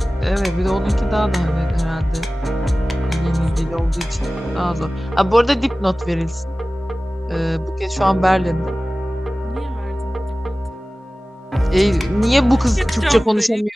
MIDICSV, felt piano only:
0, 0, Header, 1, 2, 480
1, 0, Start_track
1, 0, Key_signature, -3, "minor"
1, 0, Tempo, 444444
1, 970, Time_signature, 4, 2, 24, 8
1, 14309, End_track
2, 0, Start_track
2, 0, Title_t, "Felt piano"
2, 0, Program_c, 0, 0
2, 0, Control_c, 0, 64, 127
2, 0, Note_on_c, 0, 48, 87
2, 0, Note_on_c, 0, 55, 83
2, 0, Note_on_c, 0, 63, 84
2, 0, Note_on_c, 0, 70, 99
2, 687, Note_off_c, 0, 48, 0
2, 701, Note_off_c, 0, 55, 0
2, 707, Note_on_c, 0, 48, 83
2, 716, Note_off_c, 0, 63, 0
2, 719, Note_on_c, 0, 55, 71
2, 729, Note_off_c, 0, 70, 0
2, 732, Note_on_c, 0, 63, 70
2, 748, Note_on_c, 0, 70, 85
2, 903, Note_off_c, 0, 48, 0
2, 919, Note_on_c, 0, 48, 95
2, 932, Note_off_c, 0, 55, 0
2, 949, Note_off_c, 0, 63, 0
2, 949, Note_on_c, 0, 55, 84
2, 957, Note_off_c, 0, 70, 0
2, 978, Note_on_c, 0, 63, 79
2, 1004, Note_on_c, 0, 70, 100
2, 2602, Note_off_c, 0, 48, 0
2, 2615, Note_off_c, 0, 55, 0
2, 2621, Note_on_c, 0, 48, 81
2, 2631, Note_on_c, 0, 55, 71
2, 2632, Note_off_c, 0, 63, 0
2, 2645, Note_off_c, 0, 70, 0
2, 2650, Note_on_c, 0, 63, 76
2, 2662, Note_on_c, 0, 70, 90
2, 2825, Note_off_c, 0, 48, 0
2, 2841, Note_on_c, 0, 48, 93
2, 2855, Note_off_c, 0, 55, 0
2, 2868, Note_off_c, 0, 63, 0
2, 2871, Note_on_c, 0, 55, 82
2, 2874, Note_off_c, 0, 70, 0
2, 2899, Note_on_c, 0, 63, 86
2, 2927, Note_on_c, 0, 70, 101
2, 4524, Note_off_c, 0, 48, 0
2, 4538, Note_off_c, 0, 55, 0
2, 4543, Note_on_c, 0, 48, 82
2, 4552, Note_off_c, 0, 63, 0
2, 4559, Note_on_c, 0, 55, 72
2, 4566, Note_off_c, 0, 70, 0
2, 4575, Note_on_c, 0, 63, 72
2, 4586, Note_on_c, 0, 70, 85
2, 4743, Note_off_c, 0, 48, 0
2, 4759, Note_on_c, 0, 48, 70
2, 4773, Note_off_c, 0, 55, 0
2, 4789, Note_on_c, 0, 55, 61
2, 4790, Note_off_c, 0, 63, 0
2, 4796, Note_off_c, 0, 70, 0
2, 4817, Note_on_c, 0, 63, 64
2, 4822, Control_c, 0, 64, 0
2, 4847, Note_on_c, 0, 70, 76
2, 5001, Control_c, 0, 64, 127
2, 8583, Note_off_c, 0, 48, 0
2, 8600, Note_on_c, 0, 48, 73
2, 8608, Note_off_c, 0, 55, 0
2, 8625, Note_on_c, 0, 55, 67
2, 8631, Note_off_c, 0, 63, 0
2, 8646, Note_off_c, 0, 70, 0
2, 8656, Note_on_c, 0, 63, 66
2, 8685, Note_on_c, 0, 70, 77
2, 11504, Note_off_c, 0, 48, 0
2, 11517, Note_off_c, 0, 55, 0
2, 11532, Note_off_c, 0, 63, 0
2, 11547, Note_off_c, 0, 70, 0
2, 12442, Note_on_c, 0, 48, 92
2, 12473, Note_on_c, 0, 55, 84
2, 12502, Control_c, 0, 64, 0
2, 12503, Note_on_c, 0, 63, 82
2, 12532, Note_on_c, 0, 70, 104
2, 12709, Control_c, 0, 64, 127
2, 14122, Note_off_c, 0, 48, 0
2, 14133, Note_off_c, 0, 55, 0
2, 14138, Note_on_c, 0, 48, 80
2, 14149, Note_on_c, 0, 55, 70
2, 14150, Note_off_c, 0, 63, 0
2, 14166, Note_off_c, 0, 70, 0
2, 14166, Note_on_c, 0, 63, 78
2, 14182, Note_on_c, 0, 70, 91
2, 14309, Note_off_c, 0, 48, 0
2, 14309, Note_off_c, 0, 55, 0
2, 14309, Note_off_c, 0, 63, 0
2, 14309, Note_off_c, 0, 70, 0
2, 14309, End_track
0, 0, End_of_file